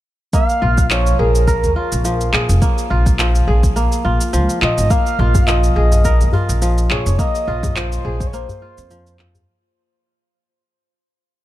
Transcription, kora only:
0.33 A#3
0.62 F4
0.91 F3
1.19 G#4
1.47 A#4
1.76 F4
2.05 F3
2.33 G#4
2.62 A#3
2.90 F4
3.19 F3
3.47 G#4
3.76 A#3
4.05 F4
4.33 F3
4.62 F3
4.90 A#3
5.19 F4
5.47 F3
5.76 G#4
6.05 A#4
6.33 F4
6.62 F3
6.91 G#4
7.19 A#3
7.48 F4
7.76 F3
8.05 G#4
8.33 A#3
8.62 F4
8.91 F3
9.19 F3

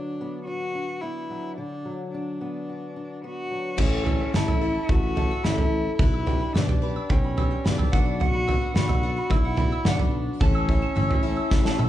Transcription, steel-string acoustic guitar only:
Already playing: D3 F#3 B3 D4 F#4
0.21 B3
0.47 D4
0.75 D4
1.03 B3
1.30 F#3
1.58 D3
1.85 F#3
2.14 D4
2.41 B3
2.69 F#4
2.96 D4
3.24 B3
3.50 F#3

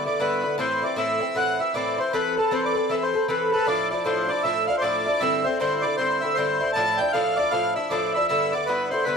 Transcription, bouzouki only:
0.05 D3 B3 E4
0.20 G2 D3 B3 E4
0.43 D3 B3 E4
0.58 A2 E3 C4 E4
0.82 E3 C4 E4
0.96 A2 E3 C4 E4
1.20 E3 C4 E4
1.35 A2 E3 C4 E4
1.59 E3 C4 E4
1.74 A2 E3 C4 E4
1.98 E3 C4 E4
2.13 E3 C4 A4 B4
2.37 C4 A4 B4
2.51 E3 C4 A4 B4
2.75 C4 A4 B4
2.89 E3 C4 A4 B4
3.14 C4 A4 B4
3.28 E3 C4 A4 B4
3.52 C4 A4 B4
3.67 A2 F3 D4 E4
3.90 F3 D4 E4
4.05 A2 F3 D4 E4
4.29 F3 D4 E4
4.43 A2 F3 D4 E4
4.67 F3 D4 E4
4.82 A2 F3 D4 E4
5.06 F3 D4 E4
5.21 G2 D3 C4 E4
5.44 D3 C4 E4
5.60 G2 D3 C4 E4
5.83 D3 C4 E4
5.98 G2 D3 C4 E4
6.22 D3 C4 E4
6.37 G2 D3 C4 E4
6.60 D3 C4 E4
6.75 A2 F3 D4 E4
6.99 F3 D4 E4
7.13 A2 F3 D4 E4
7.37 F3 D4 E4
7.51 A2 F3 D4 E4
7.76 F3 D4 E4
7.90 A2 F3 D4 E4
8.14 F3 D4 E4
8.29 G2 D3 B3 E4
8.53 D3 B3 E4
8.67 G2 D3 B3 E4
8.91 D3 B3 E4
9.05 G2 D3 B3 E4

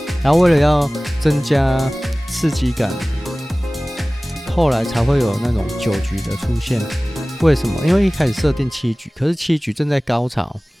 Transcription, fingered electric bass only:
0.09 F2
0.33 F1
0.57 A#1
0.82 A#2
1.06 A#1
1.31 A#2
1.55 D#2
1.79 A#1
1.93 muted fingered electric bass stroke
2.04 D#2
2.28 A#1
2.52 C2
2.66 muted fingered electric bass stroke
2.77 C3
3.01 C2
3.26 C3
3.50 F2
3.63 muted fingered electric bass stroke
3.74 F1
3.88 muted fingered electric bass stroke
3.99 F2
4.23 F1
4.48 A#1
4.72 A#2
4.96 A#1
5.21 A#2
5.45 D#2
5.70 A#1
5.83 muted fingered electric bass stroke
5.94 D#2
6.18 A#1
6.43 C2
6.56 muted fingered electric bass stroke
6.67 C3
6.91 C2
7.16 C3
7.40 F2
7.53 muted fingered electric bass stroke
7.65 F1
7.78 muted fingered electric bass stroke
7.89 F2
8.13 F1
8.38 A#1

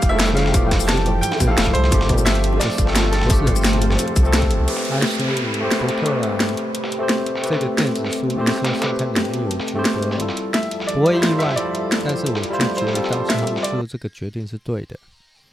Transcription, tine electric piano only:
Already playing: F3 A3 E4 G4
0.09 F3 A3 E4 A4
0.52 E3 F3 A3
0.56 G4
1.47 F3 A3 E4
1.51 A4
1.90 F3 A3 C4
1.94 G4
2.85 F3 A3 C4
2.89 A4
3.28 F3 A3 C4
3.32 G4
4.23 F3 A3 C4
4.27 A4
4.66 A3 C4 G4 B4
5.61 A3 C4 G4 C5
6.04 A3 C4 G4
6.08 B4
6.99 A3 C4 G4
7.03 C5
7.42 A3 C4 G4
7.46 B4
8.37 A3 C4 G4
8.41 C5
8.80 A3 C4 G4 B4
9.75 A3 C4 G4
9.79 C5
10.18 G3 E4 F4
10.22 A4
11.13 G3 E4 F4 C5
11.56 G3 E4 F4
11.60 A4
12.50 G3 E4 F4
12.54 C5
12.93 G3 C4 F4
12.97 A4

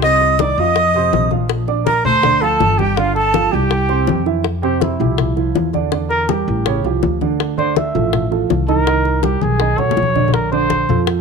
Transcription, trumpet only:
0.04 D#5
0.40 D5
0.59 D#5
1.86 A#4
2.05 C5
2.42 A4
2.78 G4
2.97 F4
3.15 A4
3.52 G4
4.63 G4
4.81 E4
6.10 A#4
6.30 G4
7.58 C5
7.77 E5
8.68 A#4
9.24 G4
9.42 G#4
9.78 C#5
10.34 A#4
10.52 C5

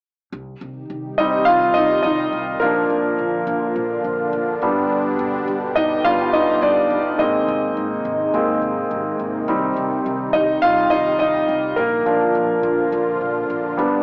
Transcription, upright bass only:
0.33 C2
0.61 C2
0.90 C2
1.18 C2
1.47 C2
1.75 C2
2.04 C2
2.33 C2
2.61 A#1
2.90 A#1
3.19 A#1
3.47 A#1
3.76 A#1
4.04 A#1
4.33 A#1
4.62 G1
5.19 G1
5.48 G1
5.77 G1
6.05 G1
6.34 G1
6.62 G1
6.90 G1
7.19 G#1
7.48 G#1
7.77 G#1
8.05 G#1
8.34 G#1
8.62 G#1
8.91 G#1
9.19 G#1
9.48 C2
9.77 C2
10.06 C2
10.34 C2
10.63 C2
10.92 C2
11.20 C2
11.49 C2
11.78 A#1
12.06 A#1
12.35 A#1
12.63 A#1
12.92 A#1
13.21 A#1
13.50 A#1
13.79 G1

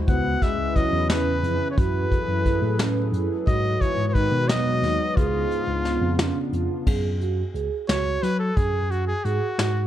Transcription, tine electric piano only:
0.08 C#2
0.58 C#2
0.93 E2
1.43 F2
1.78 F#2
2.28 F#2
2.62 A2
3.12 F#2
3.47 G#2
3.98 G#2
4.32 B2
4.82 D#2
5.17 C#2
5.67 C#2
6.01 F2
6.53 F2
6.87 F#2
7.55 C#2
7.89 C#2
8.23 F#3
8.57 F#2
9.25 G#2
9.59 G#2

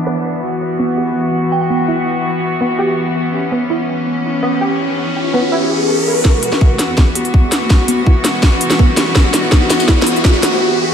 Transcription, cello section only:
Already playing: E3 B3 D4
0.43 F#4
3.33 C#4
6.25 E3 B3 F#4

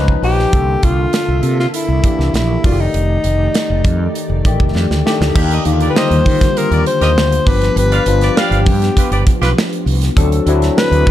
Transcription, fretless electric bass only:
Already playing: C#2
0.22 A#1
0.53 C2
0.83 C2
1.28 C2
1.43 C3
1.88 C2
2.19 C2
2.34 A#1
2.64 F1
2.94 F1
3.24 F1
3.70 F1
3.84 F2
4.30 F1
4.45 A1
4.60 F1
4.75 F2
4.91 D2
5.20 D2
5.35 D#2
5.66 D#2
6.11 D#2
6.26 D#3
6.71 D#2
7.01 D#2
7.16 D2
7.46 G1
7.76 G1
8.06 G1
8.51 G1
8.66 G2
9.11 G1
9.41 B1
9.86 C2
10.17 D2
10.46 D2
10.91 D2
11.07 D3

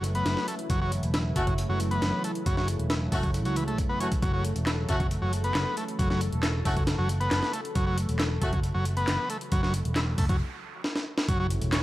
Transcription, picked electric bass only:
Already playing: F#1
0.26 F#1
0.70 F#1
1.03 E1
1.36 F#1
1.69 F#1
2.02 F#1
2.46 F#1
2.80 E1
3.12 F#1
3.46 C#2
3.79 F#1
4.23 F#1
4.56 E1
4.89 F#1
5.22 F#1
5.55 F#1
5.99 F#1
6.33 E1
6.66 F#1
6.99 F#1
7.32 F#1
7.76 F#1
8.09 E1
8.42 F#1
8.75 F#1
9.08 F#1
9.52 F#1
9.86 E1
10.18 F#1
11.29 F#1
11.62 E1

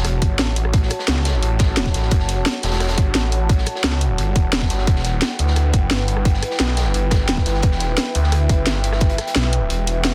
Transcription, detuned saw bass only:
Already playing: E1
0.22 G1
0.39 A1
1.08 C#2
1.43 A1
1.94 A1
2.12 F#1
2.63 E1
2.98 G1
3.15 A1
3.84 C#2
4.18 G1
4.36 E1
4.70 G1
4.87 E1
5.39 D2
5.74 F#1
5.91 G1
6.60 B1
6.94 G1
7.46 G1
7.63 E1
8.15 D2
8.49 F#1
8.67 G1
9.36 B1
9.70 E1

